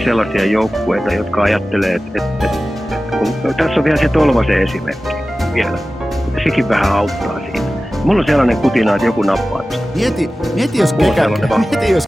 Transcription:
Already playing: D#5
0.01 C#2, brush sweep
0.23 G4 E5
0.36 E2 E4 C#5, snare, hi-hat pedal
0.49 C#2
0.60 A1, snare
0.73 D2 F4 D5, brush sweep, snare
0.95 C4 D4 F4 G#4
1.09 F2, snare, hi-hat pedal
1.34 G4 D#5
1.45 G2 D4 B4, brush sweep, snare
1.81 D2, snare, hi-hat pedal
2.17 C2 A#4 D#5 G5, brush sweep, snare
2.40 D5 D#5 G#5, kick, crash
2.51 D2 A#3 C4 D#4 G4, hi-hat pedal
2.75 snare
2.88 A#1 A#4 D#5 G5, brush sweep, snare
3.11 A#3 D4 D#4 G4 A#4 D#5 G5
3.23 C2, snare, hi-hat pedal
3.48 snare
3.58 D2 A3 C4 E4 F#4 A4 C5 E5, brush sweep, snare
3.95 B1 D5, snare, hi-hat pedal
4.17 A3 C4 E4 F#4 G#4 C5, snare
4.31 C2, brush sweep, snare
4.67 E2, snare, hi-hat pedal
4.91 muted upright bass stroke, snare
5.03 C#2 G#4 C5 D#5, brush sweep, snare
5.28 F5
5.39 F2 G#3 C4 D#4 F4 F5, snare, hi-hat pedal
5.52 A#4
5.62 D#4 F4 C5, snare
5.75 D#2, brush sweep, snare
5.88 C#2
5.99 C2 F4 G#4 C#5
6.11 C#2, snare, hi-hat pedal
6.24 C2
6.34 G#1 D#5
6.48 C2 G4 A#4 E5, brush sweep, snare
6.59 snare
6.71 C5, snare
6.83 F2 E5, snare, hi-hat pedal
7.07 F5, snare
7.19 E2 G3 A#3 D4 E4 A#4 E5 G5, brush sweep, snare
7.54 C2 G3 A#3 D4 E4, snare, hi-hat pedal
7.67 A#1
7.80 G1
7.91 F1 G3 A3 C4 D4, brush sweep, snare
8.26 G1 A4 D5 F5, snare, hi-hat pedal
8.49 G3 A3 C4 F4, muted upright bass stroke, kick, snare
8.62 A1 C5 D5 G5, brush sweep, snare
8.75 snare
8.86 A5, snare
8.98 F1 C5 D5 A5, snare, hi-hat pedal
9.22 snare
9.31 G1 F5, brush sweep, snare
9.36 A#4 B4 G5
9.57 muted upright bass stroke
9.70 B1 A#4 B4 D#5, snare, hi-hat pedal
9.94 snare
10.06 D#2 F3 A#3 B3 D#4, brush sweep, snare
10.40 A#2 F3 A#3 B3 D#4, snare, hi-hat pedal
10.66 snare
10.76 C3 D3 D#3 G3 A#3 A#4 D#5 G5, brush sweep, snare
11.00 D5 D#5 G#5, kick, crash
11.12 G#2, hi-hat pedal
11.48 G2 A#4 D#5 G5, brush sweep, snare
11.74 A#4 D5 F5
11.84 D#2, snare, hi-hat pedal

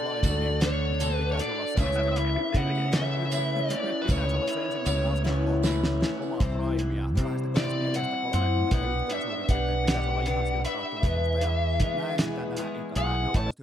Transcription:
Already playing: D3 D4 F#4 A4 D5
0.23 D2 D3 D4 F#4 A4, kick, closed hi-hat, tambourine
0.43 tambourine
0.60 D3 D4 F#4 A4 C#5, snare, closed hi-hat
0.99 D3 D4 F#4 A4, closed hi-hat, tambourine
1.15 B4
1.32 C#5
1.37 D4 F#4 A4, closed hi-hat
1.41 D5
1.77 C#2 C#3 A3 B3 C#4 E4 E5, kick, closed hi-hat, tambourine
2.15 B3 C#4 E4, closed hi-hat
2.53 C#3 A3 B3 C#4 E4 F#5, kick, closed hi-hat
2.75 tambourine
2.91 C#3 A3 B3 C#4 E4 E5, snare, closed hi-hat
3.30 A3 B3 C#4 E4, closed hi-hat, tambourine
3.69 B3 C#4 E4 D5, closed hi-hat
4.02 B4
4.08 C#2 C#3 A3 B3 C#4 E4 C#5, kick, closed hi-hat, tambourine
4.46 B3 C#4 E4, closed hi-hat
4.85 C#2 A3 B3 C#4 E4, closed hi-hat, tambourine
5.06 tambourine
5.24 C#3 A3 B3 C#4 E4, snare
5.62 A3 B3 C#4 E4, snare, tambourine
5.83 snare, tambourine
6.01 B3 C#4 E4, snare, tambourine
6.22 tambourine
6.40 C2 C3 E3 G3 C4 E4 C5, kick, closed hi-hat
6.78 E3 G3 C4 E4 C5, closed hi-hat
7.15 C3 G3 C4 E4 C5, kick, closed hi-hat
7.54 C3 E3 G3 C4 E4 C5 D5, snare, closed hi-hat
7.94 G3 C4 E4 C5 F#5, closed hi-hat
8.32 F#2 C4 E4 C5 F#5, closed hi-hat
8.71 B1 B3 D4 G4 B4 F#5, kick, closed hi-hat
9.10 D4 G4 B4 E5, closed hi-hat
9.49 B1 B3 D4 G4 B4 F#5, kick, closed hi-hat
9.87 B3 D4 G4 B4, snare, closed hi-hat
10.26 B3 D4 G4 B4, closed hi-hat
10.64 D4 G4 B4 E5, closed hi-hat
11.03 E2 B2 E3 G#3 B3 G#4, kick, closed hi-hat
11.41 E3 G#3 B3 G#4, closed hi-hat
11.80 E3 G#3 B3 G#4, kick, closed hi-hat
12.18 E2 B2 E3 G#3 B3 E4 G#4, snare, closed hi-hat
12.57 E3 G#3 B3 G#4, closed hi-hat
12.96 B1 E3 G#3 B3 G#4 F#5, closed hi-hat
13.34 A1 A2 E3 A3 C#4 E4 A5, kick, closed hi-hat

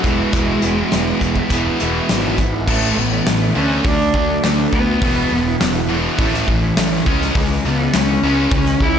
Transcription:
0.02 E1 E2 B2 E3 G#3 B3 E4, kick, closed hi-hat
0.17 G#3 B3 E4
0.32 E1 E3 G#3 B3 E4, kick, closed hi-hat
0.61 E1 E3 G#3 B3 E4, closed hi-hat
0.76 G#3 B3 E4
0.91 E1 E3 G#3 B3 E4, snare, closed hi-hat
1.21 E1 E3 G#3 B3 E4, kick, closed hi-hat
1.36 G#3 B3 E4, kick
1.50 E1 E2 B2 E3 G#3 B3 E4, kick, closed hi-hat
1.65 G#3 B3 E4
1.80 E1 E2 B2 E3 G#3 B3 E4, closed hi-hat
2.09 G#1 E3 G#3 B3 E4, snare, closed hi-hat
2.37 E3 G#3 B3 E4, kick, closed hi-hat
2.53 G#3 B3 E4
2.67 A1 A2 E3 A3 C#4 E4, kick, crash
2.97 A1 A2 E3 B3, muted clean electric guitar stroke
3.12 E3 A3 C#4 E4
3.26 A1 A2 E3, snare, open hi-hat
3.42 E3 A3 C#4 E4
3.55 D2 D3 A3 C#4 D4
3.76 C#4
3.85 D2 D3 F#3 A3 D4, kick, open hi-hat
4.00 muted clean electric guitar stroke
4.14 D2 D3 A3, kick
4.29 D3 F#3 A3 D4
4.43 D2 D3 A3, snare, open hi-hat
4.58 D3 F#3 A3 D4
4.73 D2 D3 A3 B3, kick
4.88 muted clean electric guitar stroke
5.02 E1 E2 B2 E3 G#3 B3 E4, kick, open hi-hat
5.31 E1 E2 B2, muted clean electric guitar stroke
5.46 E3 G#3 B3 E4
5.61 E1 E2 B2, snare, open hi-hat
5.74 E3 G#3 B3 E4
5.89 E2 B2 E3
6.18 A1 A2 E3 A3 C#4 E4, kick, open hi-hat
6.34 muted clean electric guitar stroke, snare
6.47 A1 A2 E3, muted clean electric guitar stroke, kick
6.62 E3 A3 C#4 E4
6.77 A1 A2 E3, snare, open hi-hat
6.92 E3 A3 C#4 E4
7.06 C#2 C#3 G#3 C#4, kick
7.21 muted clean electric guitar stroke, snare
7.35 C#2 C#3 E3 G#3 C#4, kick, open hi-hat
7.64 C#2 C#3 G#3 B3, muted clean electric guitar stroke
7.78 C#3 E3 G#3 C#4
7.93 C#2 C#3 G#3 C#4, snare, open hi-hat
8.08 C#3 E3 G#3 C#4
8.23 C#2 C#3 G#3 C#4
8.51 C#2 C#3 E3 G#3 C#4, kick, open hi-hat
8.66 muted clean electric guitar stroke, snare
8.80 C#2 C#3 G#3 E4, muted clean electric guitar stroke, kick
8.94 G#3 C#4

